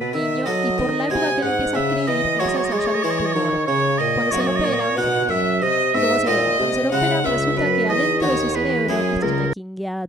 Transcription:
Already playing: harpsichord B2, bassoon B2, oboe B4, violin B4
0.13 harpsichord D#3, bassoon D#3, oboe E5, violin E5
0.46 harpsichord F#3 B3 F#4 A4, bassoon F#3, oboe D#5, violin D#5
0.78 harpsichord D#3, bassoon D#3
1.10 harpsichord C3 G#3 F#4 G#4, bassoon C3, violin G#5, oboe G#5
1.42 harpsichord G#2, bassoon G#2, oboe F#5, violin F#5
1.75 harpsichord C#3, bassoon C#3, violin E5, oboe E5
2.07 harpsichord E3, bassoon E3, oboe D#5, violin D#5
2.39 harpsichord F#3 G#3 E4 G#4, bassoon F#3, oboe C#5, violin C#5
2.48 oboe D#5
2.56 oboe C#5
2.64 oboe D#5
2.71 harpsichord G#3, bassoon G#3, oboe C#5
2.79 oboe D#5
2.86 oboe C#5
2.94 oboe D#5
3.03 bassoon E3, harpsichord E3 G#3 E4 G#4, oboe C#5
3.10 oboe D#5
3.18 oboe C#5
3.25 oboe D#5
3.33 bassoon D#3, harpsichord D#3, oboe C#5
3.66 bassoon C#3, harpsichord C#3, oboe C#5, violin C#5
3.98 harpsichord A#2, bassoon A#2, oboe D#5, violin D#5
4.31 bassoon F#2, harpsichord F#2 A#3 E4 F#4, oboe C#5, violin C#5
4.40 oboe D#5
4.47 oboe C#5
4.56 oboe D#5
4.64 bassoon A#2, harpsichord A#2, oboe C#5
4.73 oboe D#5
4.80 oboe C#5
4.97 bassoon B2, harpsichord B2 D#4 F#4, violin F#5, oboe F#5
5.29 harpsichord F#2, bassoon F#2, violin E5, oboe E5
5.62 harpsichord C3, bassoon C3, violin D#5, oboe D#5
5.95 harpsichord G#2, bassoon G#2, violin E5, oboe E5
6.26 harpsichord A#2 G#3 D#4 F#4, bassoon A#2, violin D#5, oboe D#5
6.59 harpsichord C3, bassoon C3
6.92 harpsichord C#3 G#3 C#4 E4, bassoon C#3, violin F#5, oboe F#5
7.24 bassoon C#2, harpsichord C#2, oboe E5, violin E5
7.57 harpsichord F#2, bassoon F#2, oboe B4, violin B4
7.89 bassoon E2, harpsichord E2, violin D#5, oboe D#5
8.21 harpsichord D#2 B3 D#4 F#4, bassoon D#2, violin C#5, oboe C#5
8.54 harpsichord E2, bassoon E2, violin B4, oboe B4
8.88 bassoon F#2, harpsichord F#2 C#4 E4 F#4, violin G#4, oboe G#4
9.21 harpsichord C#2, bassoon C#2, violin A#4, oboe A#4

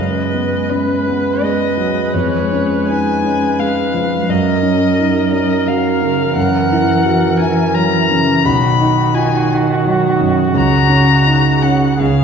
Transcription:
Already playing: grand piano F#2, cello G#3, viola B4, violin D#5
0.33 grand piano B3
0.70 grand piano C#4, violin B4
1.08 grand piano B3
1.42 grand piano G#3, violin D#5
1.77 grand piano F#3
2.13 grand piano F2, violin C#5
2.52 grand piano C#4
2.88 grand piano D#4, violin G#5
3.24 grand piano C#4
3.59 grand piano G#3, violin F5
3.94 grand piano F3
4.28 grand piano F#2, cello F#3, viola A#4, violin D#5
4.63 grand piano C#4
4.98 grand piano D#4
5.33 grand piano C#4, violin D#5
5.67 grand piano F#3, violin F5
6.02 grand piano C#3
6.35 grand piano F#2, cello E3, violin F#5
6.72 grand piano E4
7.05 grand piano F#4
7.40 grand piano E4, violin G#5
7.74 grand piano F#3, violin A#5
8.11 grand piano C#3
8.43 grand piano B1, cello D#3, viola F#4, violin B5
8.81 grand piano D#4
9.14 grand piano F4, violin G#5
9.50 grand piano D#4
9.85 grand piano F#3
10.20 grand piano F#2
10.54 grand piano C#2, cello C#3, violin A#5
10.89 grand piano C#4
11.26 grand piano D#4
11.63 grand piano C#4, violin F#5
11.99 grand piano C#2, viola G#4, violin F5

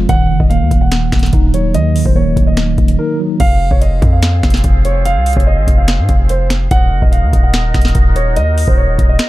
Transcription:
Already playing: tine electric piano F3 G#3 C4 F4
0.09 808-style bass D#1, tine electric piano D#3, grand piano F#5, kick, closed hi-hat
0.30 808-style bass F#1
0.40 808-style bass D#1, grand piano D#5, kick
0.50 tine electric piano A#3, grand piano F5, closed hi-hat
0.61 808-style bass D#2
0.71 808-style bass D#1, kick, closed hi-hat
0.81 grand piano F#5
0.91 finger snap, snare, closed hi-hat
1.12 808-style bass D#1, finger snap, kick, snare, closed hi-hat
1.19 snare, closed hi-hat
1.26 closed hi-hat
1.33 808-style bass D#1, tine electric piano D#4, kick, closed hi-hat
1.54 tine electric piano F#3, grand piano C#5, closed hi-hat
1.74 808-style bass D#2, tine electric piano D#3, grand piano D#5, closed hi-hat
1.96 open hi-hat
2.05 808-style bass D#1, grand piano C5, kick
2.16 tine electric piano A#3, grand piano C#5
2.37 808-style bass D#1, kick, closed hi-hat
2.47 grand piano D#5
2.57 finger snap, snare, closed hi-hat
2.78 808-style bass D#1, kick, closed hi-hat
2.88 closed hi-hat
2.99 tine electric piano D#4, grand piano A#4
3.20 tine electric piano F#3
3.40 808-style bass F1, flute section C4 F4 G#4 F5, grand piano F5, kick, closed hi-hat, crash
3.71 808-style bass F1, grand piano C#5, kick
3.81 grand piano D#5, closed hi-hat
4.02 808-style bass F2, kick, closed hi-hat
4.12 grand piano F5
4.22 finger snap, snare, closed hi-hat
4.43 808-style bass F1, finger snap, kick, snare, closed hi-hat
4.50 snare, closed hi-hat
4.57 closed hi-hat
4.64 808-style bass F1, kick, closed hi-hat
4.85 grand piano C#5, closed hi-hat
5.05 grand piano F5, closed hi-hat
5.16 808-style bass C2
5.26 closed hi-hat, open hi-hat
5.33 808-style bass F1, grand piano C#5, kick, closed hi-hat
5.40 closed hi-hat
5.47 grand piano D#5
5.57 808-style bass G#1
5.67 808-style bass F1, kick, closed hi-hat
5.78 grand piano F5
5.88 finger snap, snare, closed hi-hat
5.99 808-style bass G#2
6.09 808-style bass F1, kick, closed hi-hat
6.29 grand piano C5, closed hi-hat
6.50 finger snap, snare, closed hi-hat
6.71 808-style bass D#1, flute section D#4 F#4 A#4 D#5, grand piano F#5, kick, closed hi-hat
6.92 808-style bass F#1
7.02 808-style bass D#1, grand piano D#5, kick
7.12 grand piano F5, closed hi-hat
7.23 808-style bass D#2
7.33 808-style bass D#1, kick, closed hi-hat
7.43 grand piano F#5
7.54 finger snap, snare, closed hi-hat
7.74 808-style bass D#1, finger snap, kick, snare, closed hi-hat
7.81 snare, closed hi-hat
7.88 closed hi-hat
7.95 808-style bass D#1, kick, closed hi-hat
8.16 grand piano C#5, closed hi-hat
8.36 808-style bass D#2, grand piano D#5, closed hi-hat
8.58 open hi-hat
8.68 808-style bass D#1, grand piano C5, kick
8.78 grand piano C#5
8.99 808-style bass D#1, kick, closed hi-hat
9.09 grand piano D#5
9.19 finger snap, snare, closed hi-hat

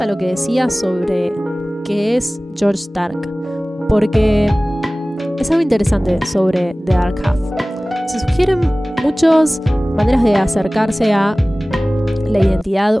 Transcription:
Already playing: tine electric piano E3 B3 C#4 G#4
0.00 felt piano E5
0.33 tine electric piano E3 B3 C#4, felt piano C#5
0.37 tine electric piano G#4
0.68 tine electric piano F#3 C4 E4 G4, felt piano A#4
0.78 tine electric piano G#4
1.02 felt piano G#4
1.36 tine electric piano E3 C#4 D#4 G#4
1.46 tine electric piano A#4
3.11 tine electric piano E3 C#4 D#4 A#4
3.44 felt piano C#5
3.78 tine electric piano E3 C#4 D#4 A#4
4.14 upright bass E1, tine electric piano E3 B3 C#4 G#4, felt piano E5, kick, closed hi-hat
4.48 felt piano G#5, kick, closed hi-hat
4.65 tine electric piano E3 B3 C#4 E4
4.83 cross-stick, closed hi-hat
5.17 felt piano C#5, closed hi-hat
5.38 closed hi-hat
5.52 closed hi-hat
5.85 upright bass F#1, tine electric piano E3 B3 C#4 A#4, kick, closed hi-hat
6.09 closed hi-hat
6.21 cross-stick, closed hi-hat
6.56 closed hi-hat
6.89 upright bass D2, tine electric piano F#3 B3 D4 A4, kick, closed hi-hat
7.23 felt piano D5, kick, closed hi-hat
7.42 tine electric piano F#3 B3 D4 A#4
7.52 tine electric piano B4, felt piano F#5
7.57 felt piano E5, cross-stick, closed hi-hat
7.86 felt piano F5
7.91 felt piano F#5
7.96 closed hi-hat
8.14 closed hi-hat
8.28 upright bass A1, kick, closed hi-hat
8.62 tine electric piano F#3 B3 D4 A4, kick, closed hi-hat
8.85 closed hi-hat
8.97 cross-stick, closed hi-hat
9.30 tine electric piano F#3 B3 D4 A4, closed hi-hat
9.66 upright bass E2, tine electric piano E3 B3 C#4 G#4, kick, closed hi-hat
9.99 felt piano G#5, kick, closed hi-hat
10.19 tine electric piano E3 B3 C#4 G#4
10.33 felt piano E5, cross-stick, closed hi-hat
10.72 closed hi-hat
10.90 closed hi-hat
11.02 felt piano E5, closed hi-hat
11.38 upright bass F#2, tine electric piano D#3 E3 B3 C#4, kick, closed hi-hat
11.61 closed hi-hat
11.71 upright bass G#1, tine electric piano F#3 A#3 E4, felt piano C5, cross-stick, closed hi-hat
11.75 tine electric piano G#4
11.80 tine electric piano C4
12.07 closed hi-hat
12.39 upright bass C#2, tine electric piano E3 C#4, felt piano E5, kick, closed hi-hat
12.44 tine electric piano D#4 A#4

